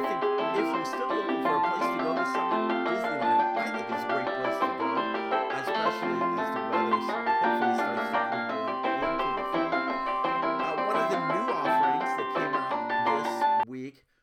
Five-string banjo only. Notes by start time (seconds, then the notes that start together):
Already playing: C4
0.04 E4
0.22 G4
0.39 E4
0.58 G4
0.75 C4
0.93 G4
1.10 G3
1.29 G4
1.45 F4
1.64 G4
1.81 F4
1.99 G4
2.17 C4
2.35 G4
2.52 A3
2.70 G4
2.86 A#3
3.04 D4
3.21 D4
3.39 D4
3.56 A#3
3.74 G4
3.92 D4
4.09 G4
4.27 G3
4.45 E4
4.62 C4
4.80 E4
4.97 G3
5.14 G4
5.31 E4
5.50 G4
5.67 G3
5.74 A3
5.85 F4
6.03 C4
6.21 F4
6.38 A3
6.56 G4
6.73 F4
6.91 G4
7.09 G#3
7.15 A#3
7.26 G4
7.44 D4
7.62 G4
7.79 D4
7.97 A#3
8.15 D4
8.33 A#3
8.49 C4
8.67 G4
8.85 C4
9.02 E4
9.19 G4
9.37 C4
9.54 E4
9.73 C4
9.90 C4
10.08 G4
10.25 C4
10.43 E4
10.60 G4
10.78 C4
10.94 E4
11.13 C4
11.30 E4
11.48 G4
11.65 E4
11.83 G4
12.00 C4
12.18 G4
12.36 G3
12.54 G4
12.71 D4
12.90 G4
13.06 D4
13.25 G4
13.41 D4
13.60 G4